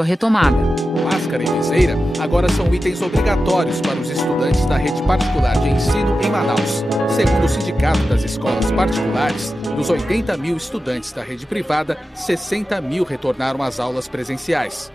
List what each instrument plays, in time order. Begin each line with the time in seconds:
0.41 fingered electric bass E1, tine electric piano E3 B3 D4 F#4, kick, closed hi-hat
0.46 tine electric piano G#4
0.78 closed hi-hat
0.94 tine electric piano E3 B3 D4 F#4, snare
0.98 tine electric piano B4
1.11 snare, closed hi-hat
1.44 tine electric piano E3 B3 D4 F#4, closed hi-hat
1.48 tine electric piano G#4
1.79 fingered electric bass G#1, kick, closed hi-hat
2.15 closed hi-hat
2.33 fingered electric bass G#1
2.49 snare, closed hi-hat
2.66 kick
2.82 closed hi-hat
3.01 snare
3.14 fingered electric bass E1, tine electric piano E3 B3 D4 F#4, kick, closed hi-hat
3.19 tine electric piano B4
3.50 closed hi-hat
3.69 snare
3.84 snare, closed hi-hat
4.16 tine electric piano E3 B3 D4 F#4 B5, closed hi-hat
4.21 tine electric piano B4
4.51 fingered electric bass F#1, tine electric piano F#5, kick, closed hi-hat
4.70 tine electric piano A5
4.86 tine electric piano G#5, closed hi-hat
5.06 fingered electric bass F#1
5.20 fingered electric bass E1, tine electric piano F#5, snare, closed hi-hat
5.38 fingered electric bass E1, tine electric piano F#5, kick
5.52 fingered electric bass A#1, tine electric piano E3 B3 D4 F#4 E5, closed hi-hat
5.56 tine electric piano G#4
5.72 kick, snare
5.86 fingered electric bass A1, tine electric piano A2 A3 C#4 G#4, kick, closed hi-hat
5.91 tine electric piano B4
6.23 nylon-string guitar A#3 D#4 G4 C5, closed hi-hat
6.36 tine electric piano A2 A3 C#4, nylon-string guitar B3 E4 G#4 C#5
6.41 tine electric piano G#4 C#5, snare
6.57 snare, closed hi-hat
6.89 tine electric piano A2 A3 C#4 G#4, closed hi-hat
6.93 tine electric piano C5
7.00 tine electric piano C#5
7.09 nylon-string guitar B3 E4 G#4 C#5
7.24 fingered electric bass C#2, nylon-string guitar B3 E4 G#4 C#5, kick, closed hi-hat
7.60 closed hi-hat
7.78 fingered electric bass C#2
7.94 snare, closed hi-hat
8.12 kick
8.28 closed hi-hat
8.46 nylon-string guitar B3 E4 G#4 C#5, snare
8.60 fingered electric bass A1, tine electric piano A2 A3 B3 G#4, closed hi-hat
8.65 tine electric piano C#4 B4
8.95 nylon-string guitar B3 E4 G#4 C#5, closed hi-hat
9.14 snare
9.29 snare, closed hi-hat
9.62 tine electric piano A2 A3 C4 G#4, closed hi-hat
9.67 tine electric piano B4
9.71 tine electric piano C#4
9.83 nylon-string guitar B3 E4 G#4 C#5
9.99 fingered electric bass B1, nylon-string guitar B3 E4 G#4 C#5, closed hi-hat
10.33 closed hi-hat
10.51 fingered electric bass B1
10.66 fingered electric bass A1, nylon-string guitar B3 F#4 G#4 C#5, snare, closed hi-hat
10.86 fingered electric bass A1
10.99 tine electric piano A2 A3 C#4 F#4 G#4, fingered electric bass A2, closed hi-hat
11.03 tine electric piano B4
11.19 snare